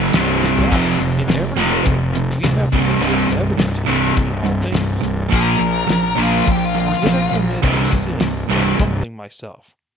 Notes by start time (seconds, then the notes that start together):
Already playing: F#1 F#2 C#3 F#3
0.13 C1 C2 G2 C3, snare, closed hi-hat
0.44 snare
0.58 floor tom
0.71 F1 F2 C3 F3, kick, crash
0.99 F1 F2 C3, closed hi-hat
1.27 F1 F2 C3, snare, closed hi-hat
1.56 F1 F2 C3 F3, closed hi-hat
1.85 F1 F2 C3, kick, closed hi-hat
2.13 F2 C3, closed hi-hat
2.30 snare
2.42 D1 F2 C3, snare, closed hi-hat
2.72 C1 C2 G2 C3, kick, closed hi-hat
3.00 C1 C2 G2 C3, closed hi-hat
3.29 C1 C2 G2, closed hi-hat
3.58 C1 C2 G2, snare, closed hi-hat
3.87 C1 C2 G2 C3, closed hi-hat
4.16 C1 C2 G2, kick, closed hi-hat
4.44 C2 G2, closed hi-hat
4.61 snare
4.73 C1 C2 G2, snare, closed hi-hat
5.02 C1 C2 G2, closed hi-hat
5.31 A#1 A#2 F3 A#3, kick, closed hi-hat
5.36 A#4
5.59 A#1 A#2 F3, closed hi-hat
5.89 A#1 A#2 F3, snare, closed hi-hat
6.17 A#1 A#2 F3 A#3, closed hi-hat
6.23 F4
6.46 A#1 A#2 F3, kick, closed hi-hat
6.52 G4
6.65 F4
6.75 A#2 F3, closed hi-hat
6.80 F4
6.93 snare
7.04 A#1 A#2 F3, snare, closed hi-hat
7.33 A#1 A#2 F3, closed hi-hat
7.63 C1 C2 G2 C3, kick, closed hi-hat
7.92 C1 C2 G2, kick, closed hi-hat
8.19 C1 C2 G2, snare, closed hi-hat
8.49 C1 C2 G2 C3, closed hi-hat
8.79 C1 C2 G2, kick, closed hi-hat